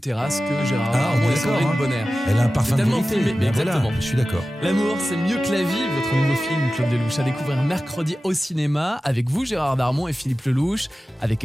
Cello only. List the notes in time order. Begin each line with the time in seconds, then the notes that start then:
0.21 D4
0.94 D4
2.05 C#4
2.42 A3
4.61 C#4
5.35 C#4
5.69 E4
6.80 D4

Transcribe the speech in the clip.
terrasse que Gérard Ah, Darmon et Sandrine hein. Bonner. Elle a un parfum de tellement vérité. filmé, voilà, exactement. je suis d'accord. L'amour, c'est mieux que la vie, votre nouveau film, Claude Lelouch, à découvrir mercredi au cinéma, avec vous, Gérard Darmon et Philippe Lelouch, avec